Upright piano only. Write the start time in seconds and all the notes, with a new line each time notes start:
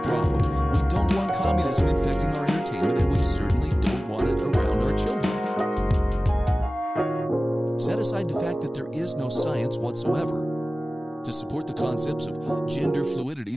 Already playing: D#3 A#3 F4 F#4 C#5
0.05 D#3 A#3 F4 F#4 A#4
0.96 F5 A#5
1.29 C#5 F#5
1.44 C5 F5
1.65 G#4 C#5
1.78 F#3 C#4 F4 G#4 A#4
2.81 F#3 C#4 F4 G#4 A#4
4.18 F#3 C#4 F4 G#4 A#4
4.53 G#3 D#4 F#4 A#4 C5
5.56 G#3 D#4 F#4 A#4
5.60 D#5
6.29 G#5
6.46 F#5
6.62 F5
6.95 D#3 D#4 F4 F#4 C#5 D#5
7.29 A#2 A#3 C#4 G#4 C5
7.83 A#2 A#3 C#4 G#4 C5
8.33 A#2 A#3 C#4 G#4 D#5
9.35 A#2 A#3 D4 G#4
9.39 C5
10.05 D#3 A#3 F4 F#4 C#5
11.78 D#3 A#3 F4 F#4
11.82 C#5
12.46 D#3 A#3 F4 F#4 C#5
12.82 F#3 C#4 F4 G#4 A#4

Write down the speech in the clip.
problem. We don't want communism infecting our entertainment, and we certainly don't want it around our children. Set aside the fact that there is no science whatsoever to support the concepts of gender fluidity